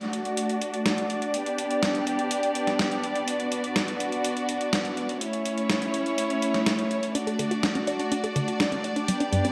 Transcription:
0.00 1.32 A3 medium
0.00 5.17 D4 medium
0.00 1.32 F#4 medium
0.00 5.17 D5 medium
0.00 closed hi-hat soft
0.13 closed hi-hat medium
0.25 closed hi-hat soft
0.37 closed hi-hat medium
0.49 closed hi-hat soft
0.61 closed hi-hat medium
0.74 closed hi-hat soft
0.86 snare loud
0.86 closed hi-hat medium
0.98 closed hi-hat soft
1.10 closed hi-hat soft
1.22 closed hi-hat soft
1.34 5.18 B3 medium
1.34 3.26 G4 medium
1.34 closed hi-hat medium
1.46 closed hi-hat soft
1.58 closed hi-hat medium
1.71 closed hi-hat soft
1.83 snare loud
1.83 closed hi-hat medium
1.95 closed hi-hat soft
2.07 closed hi-hat medium
2.19 closed hi-hat soft
2.31 closed hi-hat medium
2.43 closed hi-hat soft
2.55 closed hi-hat medium
2.67 snare soft
2.67 closed hi-hat soft
2.79 snare loud
2.79 closed hi-hat medium
2.91 closed hi-hat soft
3.04 closed hi-hat soft
3.15 closed hi-hat soft
3.28 5.19 F#4 medium
3.28 closed hi-hat medium
3.40 closed hi-hat soft
3.52 closed hi-hat medium
3.64 closed hi-hat soft
3.76 snare loud
3.76 closed hi-hat medium
3.88 closed hi-hat soft
4.00 closed hi-hat medium
4.12 closed hi-hat soft
4.24 closed hi-hat medium
4.37 closed hi-hat soft
4.49 closed hi-hat medium
4.61 closed hi-hat soft
4.73 snare loud
4.73 closed hi-hat medium
4.85 closed hi-hat soft
4.97 closed hi-hat soft
5.09 closed hi-hat soft
5.21 9.05 A3 medium
5.21 7.13 C#4 medium
5.21 7.13 E4 medium
5.21 7.13 C#5 medium
5.21 closed hi-hat medium
5.33 closed hi-hat soft
5.45 closed hi-hat medium
5.58 closed hi-hat soft
5.70 snare loud
5.70 closed hi-hat medium
5.82 closed hi-hat soft
5.94 closed hi-hat medium
6.06 closed hi-hat soft
6.18 closed hi-hat medium
6.30 closed hi-hat soft
6.42 closed hi-hat medium
6.54 snare soft
6.54 closed hi-hat soft
6.66 snare loud
6.66 closed hi-hat medium
6.79 closed hi-hat soft
6.91 closed hi-hat soft
7.03 closed hi-hat soft
7.15 9.51 D4 medium
7.15 7.23 D4 medium
7.15 9.06 F#4 medium
7.15 9.51 D5 medium
7.15 closed hi-hat medium
7.27 7.38 A4 medium
7.27 closed hi-hat soft
7.39 7.51 D3 loud
7.39 closed hi-hat medium
7.51 7.56 F#4 medium
7.51 closed hi-hat soft
7.63 7.72 D4 loud
7.63 snare loud
7.63 closed hi-hat medium
7.75 7.87 C#4 medium
7.75 closed hi-hat soft
7.87 7.92 D5 medium
7.87 closed hi-hat medium
8.00 8.05 D4 medium
8.00 closed hi-hat soft
8.12 8.20 D4 medium
8.12 closed hi-hat medium
8.24 8.35 A4 medium
8.24 closed hi-hat soft
8.36 8.47 D3 medium
8.36 closed hi-hat medium
8.48 8.53 F#4 medium
8.48 closed hi-hat soft
8.60 8.68 D4 loud
8.60 snare loud
8.60 closed hi-hat medium
8.72 8.84 C#4 medium
8.72 closed hi-hat soft
8.84 8.89 D5 medium
8.84 closed hi-hat soft
8.96 9.01 D4 medium
8.96 closed hi-hat soft
9.08 9.17 G3 medium
9.08 9.51 B3 medium
9.08 9.51 G4 medium
9.08 closed hi-hat medium
9.20 9.32 D4 medium
9.20 closed hi-hat soft
9.32 9.44 G2 loud
9.32 closed hi-hat medium
9.45 9.50 C#4 medium
9.45 closed hi-hat soft

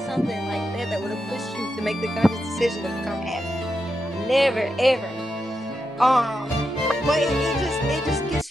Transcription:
0.00 0.21 A2 soft
0.00 0.24 A2 soft
0.00 0.24 F3 soft
0.00 0.11 A#3 soft
0.00 0.11 D4 soft
0.00 0.12 F4 soft
0.00 0.25 F4 soft
0.00 0.24 D5 medium
0.25 0.98 G2 soft
0.25 1.01 G2 medium
0.25 1.77 G3 medium
0.25 1.01 D#4 soft
0.25 1.01 A#4 soft
0.25 0.76 G5 medium
0.51 0.88 A#3 soft
0.51 0.89 D#4 soft
0.51 0.89 G4 soft
0.77 1.02 A#5 medium
1.02 1.78 A2 medium
1.02 1.76 A2 soft
1.02 1.78 C#4 soft
1.02 1.78 A4 soft
1.02 1.56 A5 medium
1.28 1.65 A3 soft
1.28 1.66 C#4 soft
1.28 1.66 E4 soft
1.54 1.80 C#6 medium
1.80 2.53 F2 soft
1.80 2.56 F2 medium
1.80 2.56 A3 soft
1.80 2.58 D4 medium
1.80 3.33 A4 soft
1.80 2.33 D6 medium
2.06 2.43 A3 soft
2.06 2.43 D4 soft
2.06 2.44 F4 soft
2.32 2.59 C6 medium
2.57 3.31 E2 soft
2.57 3.35 E2 soft
2.57 3.35 G3 medium
2.57 4.92 E4 medium
2.57 2.83 A#5 medium
2.84 3.21 A3 soft
2.84 3.21 C#4 soft
2.84 3.22 G4 soft
2.84 3.09 A5 medium
3.09 3.17 G5 medium
3.35 4.12 F2 medium
3.35 4.09 F2 soft
3.35 4.89 F3 medium
3.35 4.12 A4 soft
3.35 3.62 F5 medium
3.61 3.99 A3 soft
3.61 3.99 D4 soft
3.61 3.99 A4 soft
3.61 3.89 E5 medium
3.87 4.15 D5 medium
4.13 4.88 G2 soft
4.13 4.92 G2 soft
4.13 4.92 A#4 soft
4.13 4.41 C5 medium
4.39 4.78 A#3 soft
4.39 4.78 E4 soft
4.39 4.78 G4 soft
4.39 4.67 A#4 medium
4.66 4.81 C5 medium
4.80 4.94 D5 medium
4.92 5.67 A2 soft
4.92 5.70 A2 medium
4.92 6.31 E3 soft
4.92 6.28 E4 medium
4.92 5.65 A4 soft
4.92 5.71 C#5 medium
5.19 5.76 A3 soft
5.19 5.76 E4 soft
5.71 6.51 C#3 soft
5.71 6.47 C#3 soft
5.71 5.80 E5 medium
5.98 6.36 A3 soft
5.98 6.36 E4 soft
5.98 6.11 C#5 soft
6.11 6.24 D5 soft
6.26 6.38 E5 soft
6.39 6.51 F5 soft
6.46 7.23 A3 medium
6.46 7.25 D4 medium
6.46 7.25 F4 medium
6.50 6.59 D2 medium
6.50 6.58 D3 medium
6.50 6.74 D3 medium
6.50 6.63 D4 medium
6.50 6.58 D5 medium
6.50 6.59 F5 medium
6.50 6.60 D6 loud
6.64 6.77 F4 medium
6.76 6.85 D2 medium
6.76 7.00 D3 medium
6.76 6.84 D3 medium
6.76 6.90 D4 medium
6.76 6.90 C5 medium
6.76 6.90 E5 medium
6.76 6.90 C6 medium
6.89 7.03 F4 medium
6.89 7.02 A#4 medium
6.89 7.02 D5 medium
6.89 7.03 A#5 medium
7.02 7.11 D2 medium
7.02 7.10 D3 medium
7.02 7.26 D3 medium
7.02 7.15 D4 medium
7.02 7.15 A4 medium
7.02 7.15 C5 medium
7.02 7.16 A5 medium
7.15 7.29 F4 medium
7.15 7.28 A#4 medium
7.15 7.30 D5 medium
7.15 7.29 A#5 medium
7.24 8.00 A3 medium
7.24 8.02 E4 medium
7.28 7.37 C#2 medium
7.28 7.36 C#3 medium
7.28 7.52 C#3 medium
7.28 7.41 C#4 medium
7.28 7.55 A4 medium
7.28 7.56 C#5 medium
7.28 7.55 A5 medium
7.42 7.55 E4 medium
7.54 7.63 C#2 medium
7.54 7.62 C#3 medium
7.54 7.78 C#3 medium
7.54 7.68 C#4 medium
7.54 7.68 G4 medium
7.54 7.69 A#4 medium
7.54 7.68 G5 medium
7.67 7.81 E4 medium
7.67 7.80 A4 medium
7.67 7.81 C#5 medium
7.67 7.81 A5 medium
7.80 7.89 C#2 medium
7.80 8.03 C#3 medium
7.80 7.88 C#3 medium
7.80 7.93 C#4 medium
7.80 7.93 A#4 medium
7.80 7.93 D5 medium
7.80 7.94 A#5 medium
7.94 8.06 E4 medium
7.94 8.07 A4 medium
7.94 7.99 C#5 medium
7.94 8.07 A5 medium
8.01 8.41 A3 medium
8.01 8.41 D4 medium
8.01 8.41 F4 medium
8.06 8.14 D2 medium
8.06 8.29 D3 medium
8.06 8.14 D3 medium
8.06 8.19 D4 medium
8.06 8.33 G4 medium
8.06 8.14 A#4 medium
8.06 8.15 G5 medium
8.19 8.32 F4 medium
8.32 8.40 D2 medium
8.32 8.40 D3 medium
8.32 8.41 D3 medium
8.32 8.41 D4 medium
8.32 8.41 F4 medium
8.32 8.41 A4 medium
8.32 8.37 F5 medium

